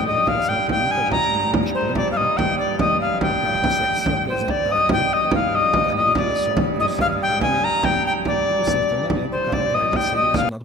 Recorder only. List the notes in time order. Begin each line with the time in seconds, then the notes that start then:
0.07 D#5
0.28 F5
0.49 G5
0.71 G5
0.91 G#5
1.12 A#5
1.75 C5
1.96 D5
2.12 F5
2.17 D#5
2.37 G5
2.59 D5
2.80 D#5
3.01 F5
3.22 G5
4.29 C5
4.50 D5
4.72 D#5
4.93 G5
5.13 D#5
5.35 F5
5.55 D#5
5.96 D#5
6.17 D5
6.80 D#5
7.01 F5
7.23 G5
7.42 G#5
7.64 A#5
7.85 G5
8.07 G5
8.27 D5
9.32 C5
9.53 D5
9.75 D#5
9.96 G5
10.16 D#5
10.37 F5